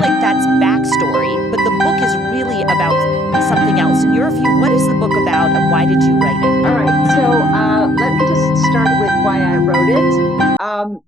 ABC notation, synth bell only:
X:1
M:4/4
L:1/8
Q:1/4=136
K:Cm
V:1 name="Synth bell"
[gg'] [gg']3 [=b=b'] [cc']2 [bb'] | [gg'] [gg']3 [=b=b'] [cc']2 [gg'] | [gg'] [gg']3 [=b=b'] [cc']2 [bb'] | [gg'] [gg']3 [=b=b'] [cc']2 [gg'] |
[gg'] [gg']3 [=b=b'] [cc']2 [bb'] | [gg'] [gg']3 [=b=b'] [cc']2 [gg'] |]